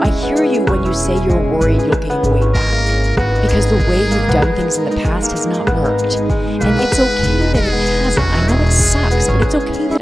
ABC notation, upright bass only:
X:1
M:4/4
L:1/16
Q:"Swing 16ths" 1/4=96
K:G#m
V:1 name="Upright bass" clef=bass
z4 E,,,6 G,,, z3 G,,,2- | G,,,4 G,,,6- G,,, B,,, z4 | z4 G,,,6 B,,, z3 E,,,2- | E,,,4 E,,,6- E,,, G,,, z4 |]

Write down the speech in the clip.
I hear you when you say you're worried you'll gain the weight back because the way you've done things in the past has not worked. And it's okay that it hasn't. I know it sucks, but it's okay that